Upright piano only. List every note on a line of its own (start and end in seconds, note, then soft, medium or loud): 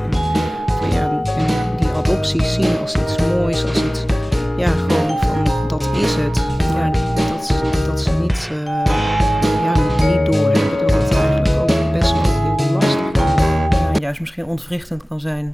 0.00 0.65 G#2 medium
0.12 0.29 F#4 medium
0.12 0.29 G#4 medium
0.12 0.30 B4 medium
0.34 0.60 F#4 medium
0.34 0.60 G#4 medium
0.34 0.61 A#4 medium
0.68 0.85 F#4 medium
0.68 0.86 G#4 medium
0.68 0.87 B4 medium
0.92 1.17 F#4 medium
0.92 1.17 G#4 medium
0.92 1.18 A#4 medium
1.27 1.43 F#4 medium
1.27 1.43 G#4 medium
1.27 1.44 C#5 medium
1.49 1.74 F#4 medium
1.49 1.74 G#4 medium
1.49 1.74 B4 medium
1.83 1.99 F#4 medium
1.83 2.00 G#4 medium
1.83 2.01 B4 medium
2.06 2.93 G2 soft
2.06 2.31 D#4 medium
2.06 2.31 G4 medium
2.06 2.32 A#4 medium
2.40 2.56 D#4 medium
2.40 2.57 G4 medium
2.40 2.58 A#4 medium
2.63 2.87 D#4 medium
2.63 2.88 G4 medium
2.63 2.89 C#5 medium
2.97 3.13 D#4 medium
2.97 3.14 G4 medium
2.97 3.14 A#4 medium
3.20 3.44 D#4 medium
3.20 3.45 G4 medium
3.20 3.45 A#4 loud
3.52 3.69 D#4 medium
3.52 3.70 G4 medium
3.52 3.70 A#4 medium
3.75 4.00 D#4 medium
3.75 4.01 G4 medium
3.75 4.02 A#4 medium
3.75 4.29 D#5 medium
4.09 4.26 D#4 medium
4.09 4.27 G4 medium
4.09 4.28 C#5 medium
4.31 5.19 A#2 medium
4.31 4.57 D4 medium
4.31 4.58 G#4 medium
4.31 4.58 A#4 medium
4.67 4.83 D4 medium
4.67 4.84 G#4 medium
4.67 4.84 A#4 medium
4.90 5.15 D4 medium
4.90 5.15 G#4 medium
4.90 5.16 C5 medium
5.23 5.40 D4 medium
5.23 5.41 G#4 medium
5.23 5.41 A#4 medium
5.45 5.71 D4 medium
5.45 5.71 G#4 medium
5.45 5.71 C5 medium
5.79 5.96 D4 medium
5.79 5.97 G#4 medium
5.79 5.97 C5 medium
6.02 6.28 D4 medium
6.02 6.28 G#4 medium
6.02 6.29 A#4 medium
6.36 6.53 D4 medium
6.36 6.54 G#4 medium
6.36 6.54 A#4 medium
6.59 7.46 D#3 medium
6.59 6.84 D#4 medium
6.59 6.85 G4 medium
6.59 6.85 A#4 medium
6.92 7.09 D#4 medium
6.92 7.10 G4 medium
6.92 7.10 A#4 medium
7.15 7.41 D#4 medium
7.15 7.41 G4 medium
7.15 7.42 C#5 medium
7.49 7.67 D#4 medium
7.49 7.67 G4 medium
7.49 7.67 A#4 medium
7.72 7.98 D#4 medium
7.72 7.98 G4 medium
7.72 7.99 A#4 loud
8.06 8.23 D#4 medium
8.06 8.24 G4 medium
8.06 8.24 C#5 medium
8.85 9.73 G#2 medium
8.85 9.11 D#4 medium
8.85 9.11 G#4 medium
8.85 9.12 B4 medium
9.20 9.37 D#4 medium
9.20 9.37 G#4 medium
9.20 9.38 C#5 medium
9.42 9.67 D#4 medium
9.42 9.68 G#4 medium
9.42 9.68 A#4 medium
9.76 9.93 D#4 medium
9.76 9.94 G#4 medium
9.76 9.94 B4 loud
9.99 10.24 D#4 medium
9.99 10.25 G#4 medium
9.99 10.25 A#4 medium
10.32 10.50 D#4 medium
10.32 10.50 G#4 medium
10.32 10.51 C#5 medium
10.54 10.80 D#4 medium
10.54 10.81 G#4 medium
10.54 10.81 C#5 medium
10.89 11.06 D#4 medium
10.89 11.07 G#4 medium
10.89 11.07 C#5 medium
11.11 11.98 C#3 medium
11.11 11.37 E4 medium
11.11 11.37 G#4 medium
11.11 11.38 C#5 medium
11.45 11.62 E4 medium
11.45 11.63 G#4 medium
11.45 11.63 B4 medium
11.68 11.93 E4 medium
11.68 11.94 G#4 medium
11.68 11.94 C#5 medium
12.02 12.19 E4 medium
12.02 12.19 G#4 medium
12.02 12.20 C#5 medium
12.25 12.50 E4 medium
12.25 12.51 G#4 medium
12.25 12.51 E5 medium
12.58 12.75 E4 medium
12.58 12.76 G#4 medium
12.58 12.76 E5 medium
12.80 13.06 E4 loud
12.80 13.06 G#4 medium
12.80 13.07 D#5 loud
13.14 13.31 E4 medium
13.14 13.32 G#4 medium
13.14 13.33 C#5 medium
13.37 13.98 D#3 medium
13.37 13.63 D#4 medium
13.37 13.63 G4 medium
13.37 13.64 C#5 loud
13.71 13.88 D#4 medium
13.71 13.89 G4 medium
13.71 13.89 C#5 medium
13.94 13.98 D#4 medium
13.94 13.98 G4 medium
13.94 13.98 A#4 loud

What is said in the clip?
En, van, ja, en die adopties zien als iets moois, als iets, ja, gewoon van dat is het. Maar Ja. dat, dat ze niet, eh, ja, niet, niet doorhebben dat het eigenlijk ook best wel heel lastig kan zijn. Ja, en juist misschien ontwrichtend kan zijn.